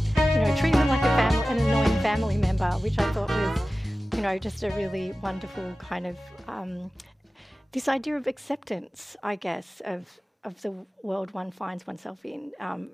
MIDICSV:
0, 0, Header, 1, 5, 480
1, 0, Start_track
1, 0, Tempo, 564972
1, 147, Time_signature, 4, 2, 24, 8
1, 9318, End_track
2, 0, Start_track
2, 0, Title_t, "String section"
2, 0, Program_c, 0, 48
2, 137, Note_on_c, 0, 63, 127
2, 141, Note_on_c, 0, 75, 127
2, 243, Note_off_c, 0, 63, 0
2, 245, Note_off_c, 0, 75, 0
2, 380, Note_on_c, 0, 61, 90
2, 382, Note_on_c, 0, 73, 85
2, 484, Note_off_c, 0, 61, 0
2, 486, Note_off_c, 0, 73, 0
2, 618, Note_on_c, 0, 73, 114
2, 619, Note_on_c, 0, 61, 105
2, 1073, Note_off_c, 0, 61, 0
2, 1073, Note_off_c, 0, 73, 0
2, 1107, Note_on_c, 0, 63, 86
2, 1110, Note_on_c, 0, 75, 106
2, 1208, Note_off_c, 0, 63, 0
2, 1210, Note_off_c, 0, 75, 0
2, 1240, Note_on_c, 0, 60, 76
2, 1241, Note_on_c, 0, 72, 80
2, 1327, Note_off_c, 0, 60, 0
2, 1328, Note_off_c, 0, 72, 0
2, 1355, Note_on_c, 0, 61, 96
2, 1355, Note_on_c, 0, 73, 115
2, 1801, Note_off_c, 0, 61, 0
2, 1802, Note_off_c, 0, 73, 0
2, 3989, Note_on_c, 0, 63, 112
2, 3991, Note_on_c, 0, 75, 127
2, 4089, Note_off_c, 0, 63, 0
2, 4091, Note_off_c, 0, 75, 0
2, 4228, Note_on_c, 0, 61, 79
2, 4228, Note_on_c, 0, 73, 94
2, 4329, Note_off_c, 0, 61, 0
2, 4329, Note_off_c, 0, 73, 0
2, 4468, Note_on_c, 0, 61, 102
2, 4469, Note_on_c, 0, 73, 120
2, 4918, Note_off_c, 0, 61, 0
2, 4919, Note_off_c, 0, 73, 0
2, 4947, Note_on_c, 0, 63, 82
2, 4949, Note_on_c, 0, 75, 102
2, 5048, Note_off_c, 0, 63, 0
2, 5050, Note_off_c, 0, 75, 0
2, 5077, Note_on_c, 0, 60, 79
2, 5077, Note_on_c, 0, 72, 83
2, 5165, Note_off_c, 0, 60, 0
2, 5166, Note_off_c, 0, 72, 0
2, 5189, Note_on_c, 0, 61, 96
2, 5190, Note_on_c, 0, 73, 115
2, 5639, Note_off_c, 0, 61, 0
2, 5640, Note_off_c, 0, 73, 0
2, 9318, End_track
3, 0, Start_track
3, 0, Title_t, "Horn section"
3, 0, Program_c, 1, 61
3, 627, Note_on_c, 1, 63, 81
3, 627, Note_on_c, 1, 66, 76
3, 627, Note_on_c, 1, 70, 80
3, 708, Note_off_c, 1, 63, 0
3, 708, Note_off_c, 1, 66, 0
3, 708, Note_off_c, 1, 70, 0
3, 867, Note_on_c, 1, 70, 108
3, 868, Note_on_c, 1, 66, 91
3, 869, Note_on_c, 1, 63, 104
3, 1071, Note_off_c, 1, 66, 0
3, 1071, Note_off_c, 1, 70, 0
3, 1072, Note_off_c, 1, 63, 0
3, 2546, Note_on_c, 1, 63, 80
3, 2546, Note_on_c, 1, 67, 68
3, 2547, Note_on_c, 1, 70, 85
3, 2627, Note_off_c, 1, 63, 0
3, 2627, Note_off_c, 1, 67, 0
3, 2628, Note_off_c, 1, 70, 0
3, 2783, Note_on_c, 1, 63, 90
3, 2783, Note_on_c, 1, 67, 89
3, 2784, Note_on_c, 1, 70, 102
3, 3096, Note_off_c, 1, 63, 0
3, 3096, Note_off_c, 1, 67, 0
3, 3097, Note_off_c, 1, 70, 0
3, 4464, Note_on_c, 1, 70, 89
3, 4465, Note_on_c, 1, 63, 79
3, 4466, Note_on_c, 1, 66, 77
3, 4546, Note_off_c, 1, 63, 0
3, 4546, Note_off_c, 1, 70, 0
3, 4547, Note_off_c, 1, 66, 0
3, 4709, Note_on_c, 1, 63, 91
3, 4709, Note_on_c, 1, 70, 98
3, 4710, Note_on_c, 1, 66, 90
3, 4861, Note_off_c, 1, 63, 0
3, 4861, Note_off_c, 1, 70, 0
3, 4862, Note_off_c, 1, 66, 0
3, 6383, Note_on_c, 1, 67, 77
3, 6384, Note_on_c, 1, 63, 79
3, 6385, Note_on_c, 1, 70, 81
3, 6466, Note_off_c, 1, 63, 0
3, 6466, Note_off_c, 1, 67, 0
3, 6467, Note_off_c, 1, 70, 0
3, 6622, Note_on_c, 1, 67, 89
3, 6624, Note_on_c, 1, 70, 100
3, 6625, Note_on_c, 1, 63, 100
3, 6777, Note_off_c, 1, 67, 0
3, 6778, Note_off_c, 1, 70, 0
3, 6779, Note_off_c, 1, 63, 0
3, 9318, End_track
4, 0, Start_track
4, 0, Title_t, "Fingered electric bass"
4, 0, Program_c, 2, 33
4, 0, Note_on_c, 2, 32, 93
4, 105, Note_off_c, 2, 32, 0
4, 149, Note_on_c, 2, 30, 112
4, 449, Note_off_c, 2, 30, 0
4, 511, Note_on_c, 2, 34, 90
4, 605, Note_off_c, 2, 34, 0
4, 627, Note_on_c, 2, 36, 102
4, 824, Note_off_c, 2, 36, 0
4, 864, Note_on_c, 2, 34, 100
4, 1062, Note_off_c, 2, 34, 0
4, 1347, Note_on_c, 2, 37, 88
4, 1544, Note_off_c, 2, 37, 0
4, 1585, Note_on_c, 2, 42, 114
4, 1690, Note_off_c, 2, 42, 0
4, 1818, Note_on_c, 2, 39, 78
4, 1926, Note_off_c, 2, 39, 0
4, 1949, Note_on_c, 2, 30, 92
4, 2043, Note_off_c, 2, 30, 0
4, 2066, Note_on_c, 2, 32, 113
4, 2368, Note_off_c, 2, 32, 0
4, 2429, Note_on_c, 2, 31, 92
4, 2523, Note_off_c, 2, 31, 0
4, 2786, Note_on_c, 2, 34, 95
4, 2983, Note_off_c, 2, 34, 0
4, 3147, Note_on_c, 2, 32, 113
4, 3242, Note_off_c, 2, 32, 0
4, 3263, Note_on_c, 2, 44, 99
4, 3461, Note_off_c, 2, 44, 0
4, 3746, Note_on_c, 2, 27, 82
4, 3987, Note_off_c, 2, 27, 0
4, 3987, Note_on_c, 2, 30, 118
4, 4288, Note_off_c, 2, 30, 0
4, 4352, Note_on_c, 2, 34, 98
4, 4445, Note_off_c, 2, 34, 0
4, 4466, Note_on_c, 2, 36, 93
4, 4663, Note_off_c, 2, 36, 0
4, 4708, Note_on_c, 2, 34, 89
4, 4905, Note_off_c, 2, 34, 0
4, 5188, Note_on_c, 2, 37, 95
4, 5384, Note_off_c, 2, 37, 0
4, 5429, Note_on_c, 2, 42, 96
4, 5532, Note_off_c, 2, 42, 0
4, 5668, Note_on_c, 2, 39, 82
4, 5772, Note_off_c, 2, 39, 0
4, 5795, Note_on_c, 2, 30, 97
4, 5907, Note_off_c, 2, 30, 0
4, 5907, Note_on_c, 2, 32, 111
4, 6209, Note_off_c, 2, 32, 0
4, 6275, Note_on_c, 2, 31, 87
4, 6367, Note_off_c, 2, 31, 0
4, 6389, Note_on_c, 2, 32, 99
4, 6586, Note_off_c, 2, 32, 0
4, 6632, Note_on_c, 2, 34, 91
4, 6827, Note_off_c, 2, 34, 0
4, 6996, Note_on_c, 2, 32, 84
4, 7088, Note_off_c, 2, 32, 0
4, 7112, Note_on_c, 2, 44, 94
4, 7308, Note_off_c, 2, 44, 0
4, 7588, Note_on_c, 2, 31, 88
4, 7786, Note_off_c, 2, 31, 0
4, 9318, End_track
5, 0, Start_track
5, 0, Title_t, "Drums"
5, 40, Note_on_c, 9, 42, 47
5, 43, Note_on_c, 9, 54, 33
5, 125, Note_off_c, 9, 42, 0
5, 128, Note_off_c, 9, 54, 0
5, 147, Note_on_c, 9, 42, 72
5, 149, Note_on_c, 9, 36, 105
5, 156, Note_on_c, 9, 54, 55
5, 232, Note_off_c, 9, 42, 0
5, 233, Note_off_c, 9, 36, 0
5, 241, Note_off_c, 9, 54, 0
5, 267, Note_on_c, 9, 42, 44
5, 352, Note_off_c, 9, 42, 0
5, 380, Note_on_c, 9, 46, 62
5, 388, Note_on_c, 9, 54, 50
5, 465, Note_off_c, 9, 46, 0
5, 473, Note_off_c, 9, 54, 0
5, 519, Note_on_c, 9, 54, 37
5, 520, Note_on_c, 9, 42, 48
5, 604, Note_off_c, 9, 54, 0
5, 605, Note_off_c, 9, 42, 0
5, 626, Note_on_c, 9, 36, 121
5, 627, Note_on_c, 9, 39, 92
5, 630, Note_on_c, 9, 38, 120
5, 631, Note_on_c, 9, 54, 97
5, 632, Note_on_c, 9, 42, 61
5, 711, Note_off_c, 9, 36, 0
5, 712, Note_off_c, 9, 39, 0
5, 715, Note_off_c, 9, 38, 0
5, 716, Note_off_c, 9, 42, 0
5, 716, Note_off_c, 9, 54, 0
5, 745, Note_on_c, 9, 42, 57
5, 830, Note_off_c, 9, 42, 0
5, 868, Note_on_c, 9, 46, 70
5, 876, Note_on_c, 9, 54, 59
5, 953, Note_off_c, 9, 46, 0
5, 961, Note_off_c, 9, 54, 0
5, 1000, Note_on_c, 9, 42, 44
5, 1085, Note_off_c, 9, 42, 0
5, 1104, Note_on_c, 9, 42, 88
5, 1108, Note_on_c, 9, 36, 120
5, 1114, Note_on_c, 9, 54, 67
5, 1189, Note_off_c, 9, 42, 0
5, 1193, Note_off_c, 9, 36, 0
5, 1199, Note_off_c, 9, 54, 0
5, 1231, Note_on_c, 9, 42, 45
5, 1316, Note_off_c, 9, 42, 0
5, 1342, Note_on_c, 9, 46, 54
5, 1348, Note_on_c, 9, 54, 56
5, 1427, Note_off_c, 9, 46, 0
5, 1433, Note_off_c, 9, 54, 0
5, 1477, Note_on_c, 9, 42, 47
5, 1484, Note_on_c, 9, 54, 40
5, 1562, Note_off_c, 9, 42, 0
5, 1569, Note_off_c, 9, 54, 0
5, 1579, Note_on_c, 9, 39, 73
5, 1582, Note_on_c, 9, 38, 106
5, 1583, Note_on_c, 9, 42, 63
5, 1585, Note_on_c, 9, 36, 102
5, 1586, Note_on_c, 9, 54, 99
5, 1664, Note_off_c, 9, 39, 0
5, 1667, Note_off_c, 9, 38, 0
5, 1668, Note_off_c, 9, 42, 0
5, 1670, Note_off_c, 9, 36, 0
5, 1671, Note_off_c, 9, 54, 0
5, 1716, Note_on_c, 9, 42, 52
5, 1801, Note_off_c, 9, 42, 0
5, 1830, Note_on_c, 9, 54, 53
5, 1834, Note_on_c, 9, 46, 63
5, 1915, Note_off_c, 9, 54, 0
5, 1919, Note_off_c, 9, 46, 0
5, 1957, Note_on_c, 9, 42, 44
5, 1959, Note_on_c, 9, 54, 35
5, 2042, Note_off_c, 9, 42, 0
5, 2044, Note_off_c, 9, 54, 0
5, 2064, Note_on_c, 9, 42, 76
5, 2066, Note_on_c, 9, 36, 107
5, 2077, Note_on_c, 9, 54, 59
5, 2149, Note_off_c, 9, 42, 0
5, 2151, Note_off_c, 9, 36, 0
5, 2161, Note_off_c, 9, 54, 0
5, 2188, Note_on_c, 9, 42, 49
5, 2273, Note_off_c, 9, 42, 0
5, 2301, Note_on_c, 9, 46, 59
5, 2305, Note_on_c, 9, 54, 52
5, 2386, Note_off_c, 9, 46, 0
5, 2390, Note_off_c, 9, 54, 0
5, 2440, Note_on_c, 9, 42, 44
5, 2525, Note_off_c, 9, 42, 0
5, 2545, Note_on_c, 9, 36, 109
5, 2546, Note_on_c, 9, 39, 85
5, 2548, Note_on_c, 9, 54, 98
5, 2549, Note_on_c, 9, 38, 117
5, 2550, Note_on_c, 9, 42, 67
5, 2630, Note_off_c, 9, 36, 0
5, 2631, Note_off_c, 9, 39, 0
5, 2633, Note_off_c, 9, 54, 0
5, 2634, Note_off_c, 9, 38, 0
5, 2635, Note_off_c, 9, 42, 0
5, 2665, Note_on_c, 9, 42, 57
5, 2750, Note_off_c, 9, 42, 0
5, 2784, Note_on_c, 9, 54, 61
5, 2794, Note_on_c, 9, 46, 69
5, 2869, Note_off_c, 9, 54, 0
5, 2879, Note_off_c, 9, 46, 0
5, 2923, Note_on_c, 9, 42, 44
5, 3008, Note_off_c, 9, 42, 0
5, 3024, Note_on_c, 9, 42, 88
5, 3027, Note_on_c, 9, 36, 116
5, 3028, Note_on_c, 9, 54, 67
5, 3109, Note_off_c, 9, 42, 0
5, 3111, Note_off_c, 9, 36, 0
5, 3113, Note_off_c, 9, 54, 0
5, 3153, Note_on_c, 9, 42, 44
5, 3158, Note_on_c, 9, 54, 35
5, 3238, Note_off_c, 9, 42, 0
5, 3243, Note_off_c, 9, 54, 0
5, 3264, Note_on_c, 9, 46, 55
5, 3267, Note_on_c, 9, 54, 60
5, 3349, Note_off_c, 9, 46, 0
5, 3352, Note_off_c, 9, 54, 0
5, 3398, Note_on_c, 9, 42, 46
5, 3409, Note_on_c, 9, 54, 39
5, 3483, Note_off_c, 9, 42, 0
5, 3494, Note_off_c, 9, 54, 0
5, 3507, Note_on_c, 9, 36, 96
5, 3508, Note_on_c, 9, 39, 73
5, 3511, Note_on_c, 9, 38, 104
5, 3511, Note_on_c, 9, 42, 56
5, 3512, Note_on_c, 9, 54, 106
5, 3592, Note_off_c, 9, 36, 0
5, 3593, Note_off_c, 9, 39, 0
5, 3596, Note_off_c, 9, 38, 0
5, 3596, Note_off_c, 9, 42, 0
5, 3597, Note_off_c, 9, 54, 0
5, 3642, Note_on_c, 9, 42, 52
5, 3727, Note_off_c, 9, 42, 0
5, 3752, Note_on_c, 9, 54, 59
5, 3760, Note_on_c, 9, 46, 71
5, 3837, Note_off_c, 9, 54, 0
5, 3845, Note_off_c, 9, 46, 0
5, 3881, Note_on_c, 9, 42, 48
5, 3966, Note_off_c, 9, 42, 0
5, 3988, Note_on_c, 9, 36, 105
5, 3990, Note_on_c, 9, 42, 77
5, 3996, Note_on_c, 9, 54, 58
5, 4073, Note_off_c, 9, 36, 0
5, 4075, Note_off_c, 9, 42, 0
5, 4081, Note_off_c, 9, 54, 0
5, 4114, Note_on_c, 9, 42, 46
5, 4199, Note_off_c, 9, 42, 0
5, 4222, Note_on_c, 9, 46, 58
5, 4225, Note_on_c, 9, 54, 50
5, 4307, Note_off_c, 9, 46, 0
5, 4310, Note_off_c, 9, 54, 0
5, 4351, Note_on_c, 9, 54, 39
5, 4361, Note_on_c, 9, 42, 48
5, 4436, Note_off_c, 9, 54, 0
5, 4446, Note_off_c, 9, 42, 0
5, 4466, Note_on_c, 9, 36, 106
5, 4466, Note_on_c, 9, 54, 88
5, 4467, Note_on_c, 9, 39, 91
5, 4470, Note_on_c, 9, 38, 114
5, 4471, Note_on_c, 9, 42, 63
5, 4551, Note_off_c, 9, 36, 0
5, 4551, Note_off_c, 9, 54, 0
5, 4552, Note_off_c, 9, 39, 0
5, 4555, Note_off_c, 9, 38, 0
5, 4556, Note_off_c, 9, 42, 0
5, 4591, Note_on_c, 9, 42, 55
5, 4676, Note_off_c, 9, 42, 0
5, 4702, Note_on_c, 9, 54, 56
5, 4717, Note_on_c, 9, 46, 67
5, 4787, Note_off_c, 9, 54, 0
5, 4802, Note_off_c, 9, 46, 0
5, 4849, Note_on_c, 9, 42, 48
5, 4934, Note_off_c, 9, 42, 0
5, 4946, Note_on_c, 9, 54, 60
5, 4949, Note_on_c, 9, 36, 113
5, 4950, Note_on_c, 9, 42, 82
5, 5030, Note_off_c, 9, 54, 0
5, 5034, Note_off_c, 9, 36, 0
5, 5035, Note_off_c, 9, 42, 0
5, 5078, Note_on_c, 9, 42, 40
5, 5163, Note_off_c, 9, 42, 0
5, 5177, Note_on_c, 9, 54, 56
5, 5185, Note_on_c, 9, 46, 62
5, 5262, Note_off_c, 9, 54, 0
5, 5270, Note_off_c, 9, 46, 0
5, 5317, Note_on_c, 9, 54, 41
5, 5321, Note_on_c, 9, 42, 42
5, 5402, Note_off_c, 9, 54, 0
5, 5406, Note_off_c, 9, 42, 0
5, 5421, Note_on_c, 9, 54, 110
5, 5428, Note_on_c, 9, 36, 103
5, 5428, Note_on_c, 9, 39, 86
5, 5431, Note_on_c, 9, 38, 112
5, 5431, Note_on_c, 9, 42, 63
5, 5506, Note_off_c, 9, 54, 0
5, 5513, Note_off_c, 9, 36, 0
5, 5513, Note_off_c, 9, 39, 0
5, 5516, Note_off_c, 9, 38, 0
5, 5516, Note_off_c, 9, 42, 0
5, 5562, Note_on_c, 9, 42, 58
5, 5647, Note_off_c, 9, 42, 0
5, 5669, Note_on_c, 9, 54, 52
5, 5678, Note_on_c, 9, 46, 66
5, 5754, Note_off_c, 9, 54, 0
5, 5763, Note_off_c, 9, 46, 0
5, 5799, Note_on_c, 9, 42, 44
5, 5802, Note_on_c, 9, 54, 33
5, 5884, Note_off_c, 9, 42, 0
5, 5887, Note_off_c, 9, 54, 0
5, 5909, Note_on_c, 9, 36, 104
5, 5913, Note_on_c, 9, 38, 64
5, 5915, Note_on_c, 9, 54, 53
5, 5994, Note_off_c, 9, 36, 0
5, 5998, Note_off_c, 9, 38, 0
5, 6000, Note_off_c, 9, 54, 0
5, 6140, Note_on_c, 9, 54, 49
5, 6153, Note_on_c, 9, 38, 71
5, 6225, Note_off_c, 9, 54, 0
5, 6238, Note_off_c, 9, 38, 0
5, 6283, Note_on_c, 9, 38, 60
5, 6368, Note_off_c, 9, 38, 0
5, 6386, Note_on_c, 9, 54, 90
5, 6388, Note_on_c, 9, 36, 105
5, 6393, Note_on_c, 9, 48, 77
5, 6471, Note_off_c, 9, 54, 0
5, 6473, Note_off_c, 9, 36, 0
5, 6478, Note_off_c, 9, 48, 0
5, 6627, Note_on_c, 9, 54, 60
5, 6634, Note_on_c, 9, 48, 81
5, 6711, Note_off_c, 9, 54, 0
5, 6718, Note_off_c, 9, 48, 0
5, 6759, Note_on_c, 9, 47, 68
5, 6844, Note_off_c, 9, 47, 0
5, 6871, Note_on_c, 9, 36, 109
5, 6871, Note_on_c, 9, 47, 82
5, 6872, Note_on_c, 9, 54, 64
5, 6956, Note_off_c, 9, 36, 0
5, 6956, Note_off_c, 9, 47, 0
5, 6957, Note_off_c, 9, 54, 0
5, 7000, Note_on_c, 9, 54, 29
5, 7085, Note_off_c, 9, 54, 0
5, 7108, Note_on_c, 9, 45, 91
5, 7111, Note_on_c, 9, 54, 55
5, 7193, Note_off_c, 9, 45, 0
5, 7196, Note_off_c, 9, 54, 0
5, 7239, Note_on_c, 9, 45, 71
5, 7324, Note_off_c, 9, 45, 0
5, 7350, Note_on_c, 9, 36, 99
5, 7351, Note_on_c, 9, 45, 96
5, 7352, Note_on_c, 9, 54, 94
5, 7435, Note_off_c, 9, 36, 0
5, 7436, Note_off_c, 9, 45, 0
5, 7436, Note_off_c, 9, 54, 0
5, 7591, Note_on_c, 9, 43, 122
5, 7595, Note_on_c, 9, 54, 55
5, 7676, Note_off_c, 9, 43, 0
5, 7680, Note_off_c, 9, 54, 0
5, 7717, Note_on_c, 9, 43, 85
5, 7802, Note_off_c, 9, 43, 0
5, 9318, End_track
0, 0, End_of_file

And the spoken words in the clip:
you know, treating them like a family, an annoying family member, which I thought was, you know, just a really wonderful kind of um, this idea of acceptance, I guess, of of the world one finds oneself in, um,